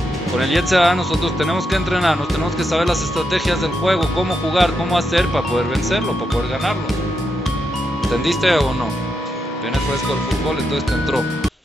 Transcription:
Already playing: picked electric bass C#2, overdriven electric guitar A#3 F#4, glockenspiel A#5
0.12 snare
0.26 picked electric bass F#1, overdriven electric guitar C#4, snare
0.41 snare
0.54 picked electric bass F#1, overdriven electric guitar E3 A#3 C#4, glockenspiel C#6, kick, closed hi-hat
0.58 overdriven electric guitar F#4
0.77 glockenspiel B5
0.84 picked electric bass F#1, glockenspiel A#5, closed hi-hat
1.14 picked electric bass G1, kick, snare, closed hi-hat
1.43 glockenspiel C#6, closed hi-hat
1.71 picked electric bass G#1, overdriven electric guitar D#3 B3 D#4 G#4, glockenspiel D#6, kick, closed hi-hat
2.00 picked electric bass G#1, glockenspiel D#6, closed hi-hat
2.30 picked electric bass G#1, kick, snare, closed hi-hat
2.58 picked electric bass D#2, closed hi-hat
2.86 picked electric bass C#2, overdriven electric guitar E3 G#3 C#4 G#4, glockenspiel C#6, kick, closed hi-hat
3.15 picked electric bass C#2, glockenspiel B5, closed hi-hat
3.45 picked electric bass C#2, kick, snare, closed hi-hat
3.72 picked electric bass G#1, glockenspiel C#6, closed hi-hat
4.01 picked electric bass G#1, overdriven electric guitar D#3 B3 D#4, glockenspiel D#6, kick, closed hi-hat
4.30 picked electric bass G#1, glockenspiel D#6, closed hi-hat
4.60 picked electric bass G#1, kick, snare, closed hi-hat
4.89 picked electric bass E1, closed hi-hat
5.16 picked electric bass F#1, overdriven electric guitar E3 A#3 C#4, glockenspiel C#6, kick, closed hi-hat
5.45 picked electric bass F#1, glockenspiel A#5, closed hi-hat
5.75 picked electric bass A#1, kick, snare, closed hi-hat
6.02 glockenspiel C#6, closed hi-hat
6.30 picked electric bass G#1, overdriven electric guitar D#3 B3 D#4, glockenspiel D#6, kick, closed hi-hat
6.60 picked electric bass G#1, glockenspiel D#6, closed hi-hat
6.89 picked electric bass G#1, kick, snare, closed hi-hat
7.18 picked electric bass B1, closed hi-hat
7.45 picked electric bass C#2, overdriven electric guitar E3 G#3 C#4, glockenspiel C#6, kick, closed hi-hat
7.74 picked electric bass C#2, glockenspiel B5, closed hi-hat
8.03 picked electric bass C#2, glockenspiel C#6, kick, snare, closed hi-hat
8.31 picked electric bass G#1, glockenspiel B5, closed hi-hat
8.47 snare
8.58 picked electric bass G#1, overdriven electric guitar D#3 B3 D#4, kick, closed hi-hat
8.88 picked electric bass A#1, closed hi-hat
9.73 picked electric bass B1, overdriven electric guitar F#3 B3 D#4, glockenspiel B5, kick, crash
10.02 picked electric bass B1, glockenspiel D#6, closed hi-hat
10.29 picked electric bass E2, overdriven electric guitar F#3 B3 D#4, kick, snare, closed hi-hat
10.46 closed hi-hat
10.59 picked electric bass D#2, overdriven electric guitar F#3 A#3 D#4, closed hi-hat
10.87 picked electric bass D#2, overdriven electric guitar F#3 A#3 D#4, glockenspiel F#6, kick, closed hi-hat
11.16 picked electric bass D#3, closed hi-hat
11.30 closed hi-hat
11.44 picked electric bass A#1, overdriven electric guitar F#3 A#3 D#4, glockenspiel C#6, kick, snare, closed hi-hat

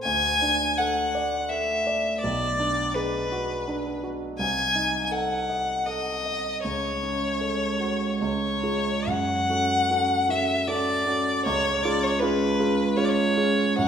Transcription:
0.03 grand piano D2, violin G#5
0.42 grand piano D4
0.77 grand piano A4, violin F#5
1.15 grand piano D5
1.49 grand piano A4, violin E5
1.87 grand piano D5
2.21 grand piano B1, violin D5
2.60 grand piano D4
2.94 grand piano G#4, violin B4
3.32 grand piano F#4
3.68 grand piano D4
4.04 grand piano F#4
4.38 grand piano C2, violin G#5
4.75 grand piano D#4
5.05 violin G#5
5.11 grand piano A4, violin F#5
5.49 grand piano D#5
5.86 grand piano A4, violin D#5
6.25 grand piano D#5
6.64 grand piano C#2, violin C#5
7.03 grand piano C#4
7.41 grand piano A4
7.80 grand piano F#4
8.22 grand piano C#2, violin C#5
8.63 grand piano F4 G#4
9.07 grand piano F#2, violin F#5
9.49 grand piano C#4 F#4 A4
9.90 grand piano C#4 F#4 A4
10.29 grand piano C#4 F#4 A4, violin E5
10.67 grand piano C#4 F#4 A4, violin D5
11.06 grand piano C#4 F#4 A4
11.45 grand piano C#2, violin C#5
11.83 grand piano C#4 F4 G#4, violin D5
12.03 violin C#5
12.19 grand piano C#4 F4 G#4, violin B4
12.59 grand piano C#4 F4 G#4
12.96 grand piano C#4 F4 G#4, violin C#5
13.05 violin C#5 D5
13.37 grand piano C#4 F4 G#4
13.78 grand piano F#2, violin F#5

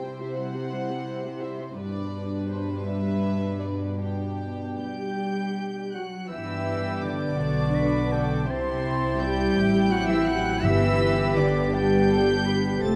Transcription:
Already playing: cello section C3, french horn section C4 E4, violin section C5 G5
0.03 viola section G3 E4
0.20 viola section C4 G4, violin section E5
0.37 viola section G3 E4, violin section F#5
0.55 viola section C4 G4
0.72 viola section G3 E4
0.89 viola section C4 G4
1.07 viola section G3 E4
1.25 viola section C4 G4
1.42 viola section G3 E4, violin section E5
1.60 viola section C4 G4, violin section C5
1.77 cello section G2, french horn section B2 D4, viola section G3 D4, violin section B4 D5
2.49 violin section C5
2.84 violin section E5
3.60 violin section D5
4.00 viola section B3 D4, violin section G4 G5
4.79 cello section G3, viola section G4, flute G5, violin section G6
5.92 cello section F#3, viola section F#4, flute F#5, violin section F#6
6.29 double bass section G2, cello section E3, french horn section B3 D4, viola section E4, violin section G4 B4 E6, flute E5, oboe G5
7.02 cello section D3, viola section D4, flute D5, violin section D6
7.38 double bass section B1, violin section F#4 D5, oboe A5
7.75 violin section B4, oboe B5
8.12 violin section A4, oboe G5
8.46 double bass section C2, cello section C3, viola section C4, french horn section C4 E4, violin section E4 G4 C6, flute C5, oboe A5
9.20 cello section G3, viola section G4, flute G5, violin section G6
9.57 double bass section A1, violin section E4, oboe G5
9.90 cello section F#3, viola section F#4, flute F#5, violin section F#6
10.08 cello section E3, viola section E4, flute E5, violin section E6
10.25 cello section F#3, viola section E4, flute F#5, violin section F#6
10.61 double bass section G1, timpani G2, cello section E3, french horn section B3 G4, viola section E4, violin section G4 B4 E6, flute E5, oboe B5
11.36 cello section D3, viola section D4, flute D5, violin section D6
11.73 cello section G3, violin section D4 B4 G6, viola section G4, flute G5, oboe A5
12.09 violin section A4, oboe G5
12.45 violin section B4, oboe B5
12.82 double bass section F1, cello section A3, french horn section C4, violin section F4 C5 A6, viola section A4, oboe A5, flute A5

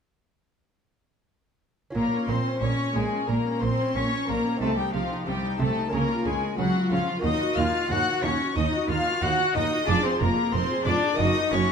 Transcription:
1.90 lute C#4 F4, violin section A#4
1.95 double bass section A#1, lute A#2, cello section A#2, viola section A#3, cello A#3, violin section A#5
2.12 viola section C#4
2.28 double bass section A#1, cello section A#2, lute A#2, viola section A#3, cello C4, violin section C5 C6
2.45 viola section C#4
2.61 double bass section A#1, cello section A#2, lute A#2, viola section A#3, cello C#4, violin section C#5 C#6
2.78 viola section C#4
2.95 double bass section A#1, cello section A#2, lute A#2, cello G#3, viola section A#3, violin section G#4 G#5
3.12 viola section C#4
3.28 double bass section A#1, cello section A#2, lute A#2, viola section A#3, cello A#3, violin section A#4 A#5
3.45 viola section C#4
3.61 double bass section A#1, cello section A#2, lute A#2, viola section A#3, cello C4, violin section C5 C6
3.78 viola section C#4
3.94 double bass section A#1, cello section A#2, lute A#2, viola section A#3, cello C#4, violin section C#5 C#6
4.12 viola section C#4
4.28 double bass section A#1, cello section A#2, lute A#2, viola section A#3, cello A#3, violin section A#4 A#5
4.45 viola section C#4
4.57 lute C4 D#4, violin section A4
4.61 double bass section C2, lute C3, cello section C3, cello A3, viola section C4, violin section A5
4.77 cello G3, viola section D#4, violin section G4 G5
4.93 double bass section C2, lute C3, cello section C3, cello F3, viola section C4, violin section F4 F5
5.10 viola section D#4
5.26 double bass section C2, cello section C3, lute C3, cello G3, viola section C4, violin section G4 G5
5.43 viola section D#4
5.59 double bass section C2, cello section C3, lute C3, cello A3, viola section C4, violin section A4 A5
5.76 viola section D#4
5.88 lute A#3 C#4 F4, violin section A#4
5.92 double bass section C#2, lute C#3, cello section C#3, cello A#3, viola section C#4, violin section A#5
6.09 viola section F4
6.25 double bass section C#2, lute C#3, cello section C#3, cello G#3, viola section C#4, violin section G#4 G#5
6.42 viola section F4
6.58 double bass section C#2, cello section C#3, lute C#3, cello F#3, viola section C#4, violin section F#4 F#5
6.75 viola section F4
6.91 double bass section C#2, cello section C#3, lute C#3, cello F3, viola section C#4, violin section F4 F5
7.08 viola section F4
7.19 lute A#3 F#4
7.23 lute D#2, double bass section D#2, cello section D#2, viola section D#4, cello D#4, violin section D#5 D#6
7.40 viola section F#4
7.57 double bass section D#2, lute D#2, cello section D#2, viola section D#4, cello F4, violin section F5 F6
7.74 viola section F#4
7.89 lute D#2, double bass section D#2, cello section D#2, viola section D#4, cello F#4, violin section F#5 F#6
8.07 viola section F#4
8.23 lute D#2, double bass section D#2, cello section D#2, cello C#4, viola section D#4, violin section C#5 C#6
8.40 viola section F#4
8.55 lute D#2, cello section D#2, double bass section D#2, viola section D#4, cello D#4, violin section D#5 D#6
8.72 viola section F#4
8.88 lute D#2, cello section D#2, double bass section D#2, viola section D#4, cello F4, violin section F5 F6
9.05 viola section F#4
9.22 lute D#2, double bass section D#2, cello section D#2, viola section D#4, cello F#4, violin section F#5 F#6
9.38 viola section F#4
9.55 double bass section D#2, lute D#2, cello section D#2, cello D#4, viola section D#4, violin section D#5 D#6
9.71 viola section F#4
9.83 lute G#3 F4 G#4
9.87 double bass section F1, lute F2, cello section F2, cello D4, viola section F4, violin section D5 D6
10.04 cello C4, viola section G#4, violin section C5 C6
10.20 double bass section F1, lute F2, cello section F2, cello A#3, viola section F4, violin section A#4 A#5
10.37 viola section G#4
10.52 double bass section F1, lute F2, cello section F2, cello C4, viola section F4, violin section C5 C6
10.70 viola section G#4
10.85 double bass section F1, lute F2, cello section F2, cello D4, viola section F4, violin section D5 D6
11.03 viola section G#4
11.14 lute A#3 D#4 F#4
11.18 double bass section F#1, lute F#2, cello section F#2, cello D#4, viola section F#4, violin section D#5 D#6
11.36 viola section D#4
11.51 double bass section F#1, lute F#2, cello section F#2, cello C#4, viola section F#4, violin section C#5 C#6

